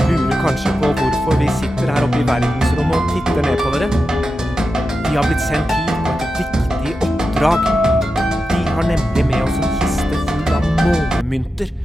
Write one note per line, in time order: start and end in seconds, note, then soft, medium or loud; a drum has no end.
0.00 0.62 G2 medium
0.00 0.55 C3 loud
0.00 0.19 G3 medium
0.00 0.19 A3 medium
0.00 0.15 E4 soft
0.00 0.20 E4 medium
0.00 0.15 A4 soft
0.00 0.16 C5 soft
0.00 0.31 E5 medium
0.00 0.15 E5 medium
0.00 pandeiro medium
0.00 tamborim medium
0.00 maracas medium
0.00 surdo loud
0.17 0.47 A4 medium
0.17 0.46 C5 medium
0.17 0.45 E5 medium
0.17 pandeiro soft
0.17 maracas soft
0.31 0.76 G3 medium
0.31 0.76 A3 medium
0.31 0.76 E4 medium
0.31 0.96 G5 medium
0.31 pandeiro medium
0.31 tamborim medium
0.31 maracas medium
0.46 0.63 A4 medium
0.46 0.63 C5 medium
0.46 0.63 E5 medium
0.46 pandeiro medium
0.46 maracas medium
0.65 0.93 G2 medium
0.65 1.27 C3 medium
0.65 0.80 E4 soft
0.65 0.80 A4 soft
0.65 0.81 C5 medium
0.65 0.81 E5 medium
0.65 pandeiro medium
0.65 tamborim medium
0.65 maracas medium
0.65 surdo medium
0.82 1.42 G3 medium
0.82 1.42 A3 medium
0.82 1.43 E4 medium
0.82 1.13 A4 medium
0.82 1.12 C5 medium
0.82 1.11 E5 medium
0.82 pandeiro soft
0.82 tamborim medium
0.82 maracas soft
0.97 1.59 A5 loud
0.97 pandeiro medium
0.97 maracas medium
1.12 1.45 A4 medium
1.12 1.45 C5 medium
1.12 1.45 E5 medium
1.12 pandeiro medium
1.12 maracas medium
1.30 1.93 G2 medium
1.30 1.58 C3 medium
1.30 pandeiro medium
1.30 maracas medium
1.30 surdo loud
1.47 1.75 G3 medium
1.47 1.75 A3 medium
1.47 1.75 E4 medium
1.47 1.61 A4 medium
1.47 1.61 C5 medium
1.47 1.61 E5 medium
1.47 pandeiro soft
1.47 tamborim medium
1.47 maracas soft
1.62 1.77 E4 soft
1.62 1.77 A4 medium
1.62 1.76 C5 soft
1.62 1.76 E5 soft
1.62 pandeiro medium
1.77 1.92 C3 loud
1.77 2.12 F3 medium
1.77 2.12 A3 medium
1.77 2.13 D4 medium
1.77 1.94 A4 medium
1.77 1.94 C5 medium
1.77 1.93 E5 medium
1.77 pandeiro medium
1.77 maracas medium
1.95 2.51 B2 loud
1.95 2.58 B2 medium
1.95 2.11 D4 medium
1.95 2.11 A4 medium
1.95 2.12 B4 medium
1.95 2.12 F5 medium
1.95 pandeiro medium
1.95 tamborim medium
1.95 maracas medium
1.95 surdo medium
2.13 2.57 F3 medium
2.13 2.57 A3 medium
2.13 2.57 D4 medium
2.13 2.27 A4 medium
2.13 2.27 B4 medium
2.13 2.27 F5 medium
2.13 pandeiro soft
2.13 tamborim medium
2.13 maracas soft
2.28 2.59 G5 medium
2.28 muted cavaquinho stroke soft
2.28 pandeiro medium
2.28 maracas medium
2.42 2.60 A4 medium
2.42 2.60 B4 medium
2.42 2.59 F5 medium
2.42 pandeiro medium
2.42 tamborim medium
2.42 maracas medium
2.61 3.17 F2 loud
2.61 3.24 B2 medium
2.61 2.81 F3 medium
2.61 2.81 A3 medium
2.61 2.76 D4 soft
2.61 2.81 D4 medium
2.61 2.77 A4 medium
2.61 2.77 B4 medium
2.61 2.77 F5 soft
2.61 2.92 A5 medium
2.61 pandeiro medium
2.61 tamborim medium
2.61 maracas medium
2.61 surdo loud
2.78 3.09 A4 medium
2.78 3.08 B4 medium
2.78 3.08 F5 medium
2.78 pandeiro soft
2.78 maracas soft
2.93 3.15 F3 medium
2.93 3.15 A3 soft
2.93 3.15 D4 medium
2.93 3.55 C6 loud
2.93 pandeiro medium
2.93 tamborim medium
3.08 3.25 A4 soft
3.08 3.25 B4 medium
3.08 3.25 F5 medium
3.08 pandeiro medium
3.08 maracas medium
3.26 3.55 E2 medium
3.26 3.89 E3 medium
3.26 3.37 C4 medium
3.26 3.37 D4 medium
3.26 3.42 E4 soft
3.26 3.42 G#4 medium
3.26 3.37 G#4 medium
3.26 3.42 B4 medium
3.26 3.43 D5 medium
3.26 pandeiro loud
3.26 tamborim loud
3.26 maracas medium
3.26 surdo medium
3.44 3.71 C4 medium
3.44 3.72 D4 medium
3.44 3.72 G#4 medium
3.44 3.74 G#4 medium
3.44 3.73 B4 medium
3.44 3.73 D5 medium
3.44 pandeiro soft
3.44 tamborim medium
3.44 maracas soft
3.58 4.21 D6 loud
3.58 pandeiro medium
3.73 4.03 C4 medium
3.73 4.03 D4 medium
3.73 4.07 G#4 soft
3.73 4.03 G#4 medium
3.73 4.07 B4 medium
3.73 4.06 D5 medium
3.73 pandeiro medium
3.73 maracas medium
3.92 4.20 E2 medium
3.92 4.55 B2 medium
3.92 pandeiro medium
3.92 maracas medium
3.92 surdo loud
4.09 4.37 C4 medium
4.09 4.37 D4 medium
4.09 4.24 G#4 medium
4.09 4.38 G#4 medium
4.09 4.24 B4 medium
4.09 4.24 D5 medium
4.09 pandeiro soft
4.09 tamborim medium
4.09 maracas soft
4.23 4.40 E4 medium
4.23 4.39 G#4 soft
4.23 4.39 B4 medium
4.23 4.38 D5 medium
4.23 pandeiro medium
4.39 4.54 B1 medium
4.39 4.68 C4 medium
4.39 4.68 G4 medium
4.39 4.56 G#4 medium
4.39 4.56 B4 medium
4.39 4.68 B4 medium
4.39 4.55 D5 medium
4.39 pandeiro medium
4.39 maracas medium
4.57 5.13 A1 loud
4.57 5.20 A3 medium
4.57 4.73 A4 soft
4.57 4.73 C5 medium
4.57 4.73 E5 medium
4.57 4.73 G5 medium
4.57 pandeiro medium
4.57 tamborim medium
4.57 maracas medium
4.57 surdo medium
4.74 5.19 C4 medium
4.74 5.19 G4 medium
4.74 5.19 B4 medium
4.74 4.89 C5 medium
4.74 4.89 E5 medium
4.74 4.89 G5 medium
4.74 pandeiro soft
4.74 tamborim medium
4.74 maracas soft
4.89 5.20 F5 medium
4.89 muted cavaquinho stroke soft
4.89 pandeiro medium
5.04 5.21 C5 medium
5.04 5.21 E5 medium
5.04 5.21 G5 medium
5.04 pandeiro medium
5.04 tamborim medium
5.04 maracas medium
5.22 5.78 A1 loud
5.22 5.86 E3 medium
5.22 5.43 C4 medium
5.22 5.43 G4 medium
5.22 5.38 A4 soft
5.22 5.44 B4 medium
5.22 5.38 C5 soft
5.22 5.39 E5 medium
5.22 5.69 G5 loud
5.22 5.39 G5 medium
5.22 pandeiro medium
5.22 tamborim medium
5.22 maracas medium
5.22 surdo loud
5.40 5.70 C5 medium
5.40 5.69 E5 medium
5.40 5.68 G5 medium
5.40 pandeiro soft
5.40 maracas soft
5.54 6.00 C4 soft
5.54 6.00 G4 medium
5.54 6.00 B4 medium
5.54 pandeiro medium
5.54 tamborim medium
5.69 5.87 C5 medium
5.69 5.86 E5 medium
5.69 5.86 G5 medium
5.69 6.16 A5 loud
5.69 pandeiro medium
5.69 maracas medium
5.88 6.16 E2 loud
5.88 6.51 A3 medium
5.88 6.03 A4 medium
5.88 6.03 C5 soft
5.88 6.04 E5 soft
5.88 6.04 G5 medium
5.88 pandeiro medium
5.88 tamborim medium
5.88 maracas medium
5.88 surdo medium
6.05 6.66 C4 medium
6.05 6.66 G4 medium
6.05 6.66 B4 medium
6.05 6.35 C5 soft
6.05 6.34 E5 medium
6.05 6.34 G5 medium
6.05 pandeiro soft
6.05 tamborim medium
6.05 maracas soft
6.20 6.83 G5 loud
6.20 pandeiro medium
6.20 maracas medium
6.35 6.68 C5 medium
6.35 6.68 E5 medium
6.35 6.68 G5 medium
6.35 pandeiro medium
6.35 maracas medium
6.54 6.82 A1 medium
6.54 7.16 E3 soft
6.54 pandeiro medium
6.54 maracas loud
6.54 surdo loud
6.70 6.98 C4 medium
6.70 6.98 G4 medium
6.70 6.99 B4 medium
6.70 6.84 C5 medium
6.70 6.85 E5 medium
6.70 6.85 G5 medium
6.70 pandeiro soft
6.70 tamborim medium
6.70 maracas soft
6.85 7.01 A4 medium
6.85 7.01 C5 medium
6.85 7.00 E5 medium
6.85 6.99 G5 medium
6.85 pandeiro medium
7.00 7.16 E2 loud
7.00 7.30 G3 medium
7.00 7.30 C#4 medium
7.00 7.30 E4 medium
7.00 7.17 C5 medium
7.00 7.17 E5 medium
7.00 7.17 G5 medium
7.00 pandeiro medium
7.00 maracas medium
7.19 7.75 A1 loud
7.19 7.82 A2 medium
7.19 7.34 G4 soft
7.19 7.34 A4 medium
7.19 7.34 C#5 soft
7.19 7.34 E5 medium
7.19 pandeiro medium
7.19 tamborim medium
7.19 maracas medium
7.19 surdo medium
7.36 7.49 A4 medium
7.36 7.50 C#5 medium
7.36 7.50 E5 medium
7.36 pandeiro soft
7.36 tamborim medium
7.36 maracas soft
7.51 7.98 E5 medium
7.51 pandeiro medium
7.65 8.12 G3 medium
7.65 8.12 C#4 medium
7.65 8.12 E4 medium
7.65 7.82 A4 medium
7.65 7.82 C#5 medium
7.65 7.82 E5 medium
7.65 pandeiro medium
7.65 tamborim medium
7.65 maracas medium
7.83 8.40 A1 medium
7.83 8.47 E3 medium
7.83 7.99 G4 soft
7.83 7.99 A4 soft
7.83 8.00 C#5 medium
7.83 8.00 E5 soft
7.83 pandeiro medium
7.83 tamborim medium
7.83 maracas medium
7.83 surdo loud
8.01 8.31 A4 medium
8.01 8.31 C#5 medium
8.01 8.30 E5 medium
8.01 8.07 F5 loud
8.01 pandeiro soft
8.01 maracas soft
8.16 8.36 G3 medium
8.16 8.37 C#4 medium
8.16 8.37 E4 medium
8.16 9.44 G5 loud
8.16 pandeiro medium
8.16 tamborim medium
8.31 8.48 A4 medium
8.31 8.48 C#5 medium
8.31 8.47 E5 medium
8.31 pandeiro medium
8.31 maracas medium
8.50 8.78 E2 loud
8.50 9.12 A2 medium
8.50 8.78 G3 medium
8.50 8.78 C#4 medium
8.50 8.78 E4 medium
8.50 8.65 G4 soft
8.50 8.65 A4 soft
8.50 8.66 C#5 soft
8.50 8.66 E5 soft
8.50 pandeiro medium
8.50 tamborim medium
8.50 maracas medium
8.50 surdo medium
8.67 8.97 A4 medium
8.67 8.96 C#5 medium
8.67 8.96 E5 medium
8.67 pandeiro soft
8.67 tamborim medium
8.67 maracas soft
8.81 9.12 A1 medium
8.81 9.13 G3 medium
8.81 9.13 C#4 medium
8.81 9.13 E4 medium
8.81 9.34 E5 medium
8.81 pandeiro medium
8.97 9.30 A4 medium
8.97 9.30 C#5 medium
8.97 9.29 E5 medium
8.97 pandeiro medium
8.97 maracas medium
9.15 9.45 B1 medium
9.15 9.78 E3 medium
9.15 pandeiro medium
9.15 maracas medium
9.15 surdo loud
9.32 9.77 G3 medium
9.32 9.77 C#4 medium
9.32 9.77 E4 medium
9.32 9.46 A4 medium
9.32 9.47 C#5 medium
9.32 9.47 E5 medium
9.32 9.48 F5 medium
9.32 pandeiro soft
9.32 tamborim medium
9.32 maracas soft
9.46 9.77 C#2 medium
9.46 9.63 G4 soft
9.46 9.62 A4 medium
9.46 9.62 C#5 medium
9.46 9.61 E5 medium
9.46 9.96 G5 loud
9.46 pandeiro medium
9.62 9.79 A4 medium
9.62 9.79 C#5 medium
9.62 9.78 E5 medium
9.62 pandeiro medium
9.62 maracas medium
9.80 10.36 D2 loud
9.80 10.43 D3 medium
9.80 10.41 G3 medium
9.80 10.41 C4 medium
9.80 9.96 F4 soft
9.80 10.41 F4 medium
9.80 9.96 A4 soft
9.80 9.96 C5 medium
9.80 9.96 D5 medium
9.80 pandeiro medium
9.80 tamborim medium
9.80 maracas medium
9.80 surdo medium
9.98 10.11 A4 medium
9.98 10.12 C5 medium
9.98 10.12 D5 medium
9.98 pandeiro soft
9.98 tamborim medium
9.98 maracas soft
10.13 10.21 D5 medium
10.13 muted cavaquinho stroke soft
10.13 pandeiro medium
10.27 10.44 A4 medium
10.27 10.44 C5 medium
10.27 10.43 D5 medium
10.27 pandeiro medium
10.27 tamborim medium
10.27 maracas medium
10.39 10.46 F5 medium
10.45 11.02 D2 loud
10.45 11.08 A2 soft
10.45 10.65 G3 medium
10.45 10.65 C4 medium
10.45 10.61 F4 soft
10.45 10.66 F4 medium
10.45 10.61 A4 soft
10.45 10.61 C5 soft
10.45 10.61 D5 medium
10.45 10.55 E5 medium
10.45 pandeiro medium
10.45 tamborim medium
10.45 maracas medium
10.45 surdo loud
10.62 10.92 A4 medium
10.62 10.92 C5 medium
10.62 10.91 D5 medium
10.62 pandeiro soft
10.62 maracas soft
10.78 11.21 G3 medium
10.78 11.21 C4 medium
10.78 11.21 F4 medium
10.78 11.21 G5 loud
10.78 pandeiro medium
10.78 tamborim medium
10.78 maracas medium
10.92 11.09 A4 medium
10.92 11.09 C5 medium
10.92 11.09 D5 medium
10.92 pandeiro medium
10.92 maracas medium
11.10 11.21 A1 loud
11.10 11.21 D3 medium
11.10 11.21 F4 medium
11.10 11.21 A4 soft
11.10 11.21 C5 medium
11.10 11.21 D5 medium
11.10 pandeiro medium
11.10 tamborim medium
11.10 maracas medium
11.10 surdo medium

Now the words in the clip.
lurer kanskje på hvorfor vi sitter her oppe i verdensrommet og titter ned på dere? Vi har blitt sendt hit på et viktig oppdrag. Vi har nemlig med oss en kiste full av månemynter